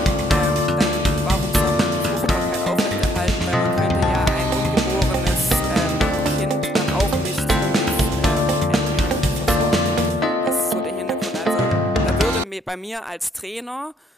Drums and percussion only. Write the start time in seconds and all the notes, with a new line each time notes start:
0.06 kick, closed hi-hat
0.19 closed hi-hat
0.31 kick, closed hi-hat
0.43 closed hi-hat
0.56 closed hi-hat
0.68 closed hi-hat
0.81 snare
0.93 closed hi-hat
1.05 kick, closed hi-hat
1.18 closed hi-hat
1.30 kick, closed hi-hat
1.43 closed hi-hat
1.55 kick, closed hi-hat
1.67 closed hi-hat
1.79 snare
1.92 closed hi-hat
2.04 closed hi-hat
2.17 closed hi-hat
2.29 kick, closed hi-hat
2.41 closed hi-hat
2.54 closed hi-hat
2.66 closed hi-hat
2.79 snare
2.91 closed hi-hat
3.03 kick, closed hi-hat
3.16 closed hi-hat
3.28 kick, snare
3.41 snare
3.53 high tom
3.65 high tom
3.78 mid tom
3.90 mid tom
4.02 floor tom
4.15 floor tom
4.27 kick, crash
4.40 closed hi-hat
4.52 closed hi-hat
4.65 closed hi-hat
4.77 snare
4.90 closed hi-hat
5.02 kick, closed hi-hat
5.14 closed hi-hat
5.27 kick, closed hi-hat
5.39 closed hi-hat
5.51 kick, closed hi-hat
5.64 closed hi-hat
5.76 snare
5.89 closed hi-hat
6.01 kick, closed hi-hat
6.13 closed hi-hat
6.26 closed hi-hat
6.38 closed hi-hat
6.51 closed hi-hat
6.63 closed hi-hat
6.75 snare
6.88 closed hi-hat
7.00 kick, closed hi-hat
7.13 closed hi-hat
7.25 closed hi-hat
7.38 closed hi-hat
7.50 kick, closed hi-hat
7.62 closed hi-hat
7.74 snare
7.87 closed hi-hat
7.99 kick, closed hi-hat
8.12 closed hi-hat
8.24 kick, closed hi-hat
8.37 closed hi-hat
8.49 closed hi-hat
8.61 closed hi-hat
8.74 snare
8.86 closed hi-hat
8.99 kick, closed hi-hat
9.11 closed hi-hat
9.23 kick, closed hi-hat
9.36 closed hi-hat
9.48 kick, closed hi-hat
9.61 closed hi-hat
9.73 snare
9.86 closed hi-hat
9.98 closed hi-hat
10.10 closed hi-hat
11.22 snare
11.34 snare
11.59 high tom
11.71 mid tom
11.96 floor tom
12.09 floor tom
12.21 kick, crash
12.33 closed hi-hat